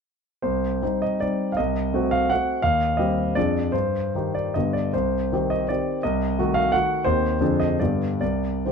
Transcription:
0.42 C2 C5
0.82 G3 C4 D#4
1.02 D#5
1.20 G3 C4 D#4 D5
1.52 F5
1.57 C2 D#5
1.94 A3 C4 F#4
2.11 F5
2.30 A3 C4 F#4 F#5
2.62 D#2 F5
2.97 G3 C4 G4 D#5
3.35 F2 F3 D4 G#4 D5
3.72 G2 C5
4.15 D#3 D#4 G4
4.34 D5
4.54 G2 D3 B3 G4 D#5
4.73 D5
4.93 C2 C5
5.32 D#3 C4 G4
5.50 D#5
5.69 D#3 C4 G4 D5
6.03 C2 D#5
6.39 D#3 A3 F#4
6.54 F5
6.72 D#3 A3 F#4 F#5
7.04 D#2 D#3 C4 G4 C5
7.41 F2 D3 D4 G#4
7.60 D#5
7.79 G2 D3 B3 G4 D5
8.21 C2 D5
8.65 D#3 C4 G4 C5

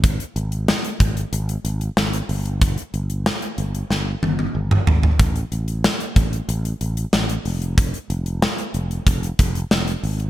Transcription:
Already playing: G#1
0.04 kick, closed hi-hat
0.20 closed hi-hat
0.36 G#1, closed hi-hat
0.52 closed hi-hat
0.68 snare, tambourine
0.84 closed hi-hat
1.00 G#1, kick, closed hi-hat
1.17 closed hi-hat
1.32 G#1, closed hi-hat
1.49 closed hi-hat
1.65 G#1, closed hi-hat
1.81 closed hi-hat
1.97 G#1, snare, tambourine
2.13 closed hi-hat
2.29 G1, open hi-hat
2.46 closed hi-hat
2.61 kick, closed hi-hat
2.78 closed hi-hat
2.94 G1, closed hi-hat
3.10 closed hi-hat
3.26 snare, tambourine
3.42 closed hi-hat
3.58 G1, closed hi-hat
3.75 closed hi-hat
3.90 G1, snare
4.23 G1, high tom
4.39 high tom
4.55 G1
4.71 mid tom
4.87 G#1, floor tom
5.03 floor tom
5.19 A1, kick, closed hi-hat
5.36 closed hi-hat
5.52 A1, closed hi-hat
5.68 closed hi-hat
5.84 snare, tambourine
6.00 closed hi-hat
6.16 A1, kick, closed hi-hat
6.33 closed hi-hat
6.48 A1, closed hi-hat
6.65 closed hi-hat
6.81 A1, closed hi-hat
6.97 closed hi-hat
7.13 A1, snare, tambourine
7.29 closed hi-hat
7.45 F1, open hi-hat
7.62 closed hi-hat
7.78 kick, closed hi-hat
7.94 closed hi-hat
8.10 F1, closed hi-hat
8.26 closed hi-hat
8.42 snare, tambourine
8.58 closed hi-hat
8.74 F1, closed hi-hat
8.91 closed hi-hat
9.06 F1, kick, closed hi-hat
9.23 closed hi-hat
9.39 F1, kick, closed hi-hat
9.55 closed hi-hat
9.71 F1, snare, tambourine
9.88 closed hi-hat
10.03 G#1, open hi-hat
10.20 closed hi-hat

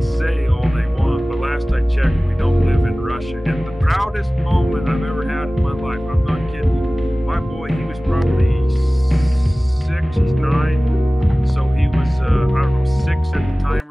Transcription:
Already playing: A#1 A#3 C#4 F4 A#4 C#5 D#5 C#6
0.14 ride
0.28 ride
0.49 kick
0.63 snare, ride
0.95 A#1 A#3, kick, ride
1.00 C#4
1.04 F4
1.19 ride
1.33 ride
1.68 A#1, ride
2.03 F1, snare, ride
2.39 F1 A#3 C#4, open hi-hat
2.43 F4
2.57 A3, snare
2.62 C4
2.66 F4
2.74 A1 A4 C5 F5 C6, kick, ride
3.10 ride
3.45 snare, ride
3.66 ride
3.81 kick, ride
4.16 C2, ride
4.38 snare
4.51 A1 A3 C4, kick, ride
4.55 F4
4.71 A3 C4, ride
4.76 A4
4.86 snare, ride
5.08 ride
5.19 A3, ride
5.24 C4
5.28 F4
5.57 A1, kick, ride
5.79 ride
5.93 ride
6.14 kick
6.28 snare, ride
6.60 A1 A3, kick, ride
6.65 C4
6.69 F4
6.84 ride
6.98 ride
7.34 A1, ride
7.69 snare, ride
8.04 F1 A3 C4, open hi-hat
8.09 F4
8.22 A#3
8.26 D#4, snare
8.31 F#4
8.40 C2 A#3 D#5 F#5, kick, ride
8.75 ride
9.10 snare, ride
9.32 ride
9.45 kick, ride
9.81 D#2, ride
10.03 snare
10.16 C2 A#3 D#4, kick, ride
10.20 F#4
10.36 A#3 D#4, ride
10.41 A4
10.51 snare, ride
10.73 ride
10.84 A#3, ride
10.89 D#4
10.93 F#4
11.22 C2 A#5, kick, ride
11.43 ride
11.58 ride
11.79 kick
11.93 snare, ride
12.25 C2 A#3, kick, ride
12.30 D#4
12.35 F#4
12.49 ride
12.63 ride
12.99 D#2, ride
13.34 F#1, snare, ride
13.69 A#3 D#4, open hi-hat
13.73 F#4

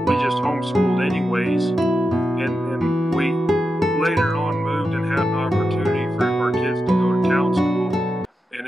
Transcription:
0.07 B2 B4
0.43 C#4
0.75 F#3 G#4
1.10 F#4
1.46 D4
1.78 E4
2.11 B2
2.47 B3
2.81 E3
3.12 F#4
3.49 G#4
3.82 A4
4.17 A2 B4
4.52 C#4
4.85 E3
5.17 A4
5.51 G#2 F#4
5.85 A2 G#4
6.19 B2 F#4
6.54 A4
6.87 F#3 B4
7.22 B3 E4
7.56 D4 F#4
7.90 F#4 A4

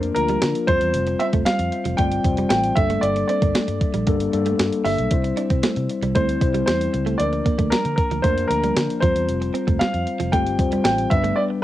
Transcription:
Already playing: F3 A#3 D4 A#4
0.03 closed hi-hat
0.15 D2 F3 A#3 D4 F4 A#4, muted clean electric guitar stroke, closed hi-hat
0.29 G3, closed hi-hat
0.42 D3, snare, closed hi-hat
0.55 closed hi-hat
0.67 F2 F3 G3 C4 F4 C5, kick, closed hi-hat
0.81 E2, closed hi-hat
0.94 F1, closed hi-hat
1.07 muted clean electric guitar stroke, closed hi-hat
1.20 C4 E5, closed hi-hat
1.33 F1 A3, kick, closed hi-hat
1.45 G3 F5, muted fingered electric bass stroke, snare, closed hi-hat
1.59 F2, muted clean electric guitar stroke, closed hi-hat
1.72 closed hi-hat
1.85 F1 F3, closed hi-hat
1.97 G1 G3 A3 C4 F4 D5 G5, kick, closed hi-hat
2.12 closed hi-hat
2.24 F1 G3 C4 F4 C5, muted clean electric guitar stroke, kick, closed hi-hat
2.37 G3, closed hi-hat
2.49 A1 A3 G5, snare, closed hi-hat
2.64 closed hi-hat
2.76 G1 G3 A#3 D4 A4 E5, muted clean electric guitar stroke, kick, closed hi-hat
2.90 A3, closed hi-hat
3.01 G1 D5, closed hi-hat
3.16 muted clean electric guitar stroke, closed hi-hat
3.28 C4 D5, closed hi-hat
3.42 G1 A#3, kick, closed hi-hat
3.55 A3, muted fingered electric bass stroke, snare, closed hi-hat
3.68 G2, muted clean electric guitar stroke, closed hi-hat
3.81 kick, closed hi-hat
3.94 A#1 G3, closed hi-hat
4.07 G1 G3 A#3 D4 A4, kick, closed hi-hat
4.20 closed hi-hat
4.33 G2 G3 A#3 D4 A4, muted clean electric guitar stroke, closed hi-hat
4.46 A3, closed hi-hat
4.59 G2, snare, closed hi-hat
4.73 closed hi-hat
4.84 G1 G3 E5, open hi-hat
4.98 B1, closed hi-hat
5.11 C2 G3 C4 E4 C5, kick, closed hi-hat
5.24 muted clean electric guitar stroke, closed hi-hat
5.37 D4, closed hi-hat
5.50 C2 C4, kick, closed hi-hat
5.63 A3, snare, closed hi-hat
5.76 C3, muted clean electric guitar stroke, closed hi-hat
5.89 closed hi-hat
6.02 C2 G3, closed hi-hat
6.15 D2 G3 A3 C4 E4 C5, kick, closed hi-hat
6.29 closed hi-hat
6.41 C2 G3 C4 E4 C5, muted clean electric guitar stroke, kick, closed hi-hat
6.54 G3, closed hi-hat
6.66 E2 A3 C5, snare, closed hi-hat
6.81 closed hi-hat
6.94 C#2, muted clean electric guitar stroke, closed hi-hat
7.06 A3, closed hi-hat
7.18 D2 F3 A#3 D4 A#4 D5, closed hi-hat
7.33 muted clean electric guitar stroke, closed hi-hat
7.46 A#3, kick, closed hi-hat
7.58 D2 A3, kick, closed hi-hat
7.70 G3 A#4, muted fingered electric bass stroke, snare, closed hi-hat
7.85 D3, muted clean electric guitar stroke, closed hi-hat
7.96 A#4, kick, closed hi-hat
8.11 D2 F3, closed hi-hat
8.22 F2 F3 A3 A#3 D4 A#4 C5, kick, closed hi-hat
8.38 closed hi-hat
8.47 D2 F3 A#3 D4 A#4, muted clean electric guitar stroke, closed hi-hat
8.64 G3, closed hi-hat
8.77 D3, snare, closed hi-hat
8.90 closed hi-hat
9.00 F2 F3 G3 C4 F4 C5, kick, closed hi-hat
9.16 E2, closed hi-hat
9.29 F1, closed hi-hat
9.42 muted clean electric guitar stroke, closed hi-hat
9.54 C4, closed hi-hat
9.67 F1 A3, kick, closed hi-hat
9.79 G3 F5, muted fingered electric bass stroke, snare, closed hi-hat
9.93 F2, muted clean electric guitar stroke, closed hi-hat
10.07 closed hi-hat
10.20 F1 F3, closed hi-hat
10.32 G1 G3 A3 C4 F4 G4 G5, kick, closed hi-hat
10.46 closed hi-hat
10.59 F1 G3 C4 F4 C5, muted clean electric guitar stroke, kick, closed hi-hat
10.72 G3, closed hi-hat
10.84 A1 A3 G5, snare, closed hi-hat
10.98 closed hi-hat
11.10 G1 G3 B3 D4 B4 E5, muted clean electric guitar stroke, kick, closed hi-hat
11.24 A3, closed hi-hat
11.36 D5
11.50 muted clean electric guitar stroke

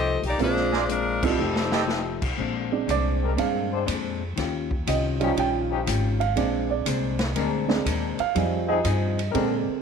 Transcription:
Already playing: C2 F3 A3 C4 D#4 G4 A4 D#5
0.22 B1 A#3, open hi-hat
0.26 D#4 G4 D5
0.38 A#1 A#2 G#3 A#3 C4 D4 F4 C5, kick, open hi-hat
0.42 F4
0.56 snare
0.72 G#4 A#4 C5 D5, snare
0.88 A#2 G#3 C4 D4 F4 A#4, closed hi-hat
1.23 G3 A3 C4 D#4 F4 A4, kick, crash
1.38 F1 F3 A3 D#4 G4
1.56 snare
1.72 G4 A4 D#5 G5, snare
1.87 F3 A3 D#4 G4, snare
2.22 B1, kick, crash
2.37 A#1 A#2 G#3 C4 D4, kick
2.72 G#3 C4 D4
2.87 C2 A#2 G#3 C4 D4 D5, kick, hi-hat pedal, ride
3.22 G#3 C4 D4 A#4
3.36 G2 A#2 G#3 C4 D4 F5, kick, ride
3.72 G#3 C4 D4 C5
3.86 F2 A#2 G#3 C4 D4, kick, hi-hat pedal, ride
4.36 D#2 D#3 C#4 F4 G4, kick, snare, ride
4.71 kick
4.87 C2 D#3 C#4 F4 G4 D#5, kick, hi-hat pedal, ride
5.20 F3 G3 C#4 D#4 F4 G4, ride
5.36 A#1 D#3 C#4 F4 G4 G5, kick, ride
5.71 F3 C#4 D#4 G4
5.86 G#1 D#3 C#4 F4 G4, kick, hi-hat pedal, ride
6.20 F5, ride
6.36 A#1 A#2 G#3 C4 D4, kick, ride
6.41 D4
6.70 D5
6.86 C2 A#2 G#3 C4 D4, kick, hi-hat pedal, ride
7.19 snare, ride
7.36 D2 A#2 G#3 C4 D4 A#4, kick, ride
7.68 G#3 C4 D4, snare
7.85 D#2 A#2 G#3 C4 D4, kick, hi-hat pedal, ride
8.19 F5, muted upright bass stroke, ride
8.35 F2 F3 G3 C4 D#4 G#4, kick, ride
8.68 F3 C4 D#4 G#4 D#5
8.85 G2 F3 C4 D#4 G#4, kick, hi-hat pedal, ride
9.19 ride
9.31 A#2 D3 G#3 C4 D4 A#4, kick, ride
9.35 C4 D4
9.68 muted upright bass stroke

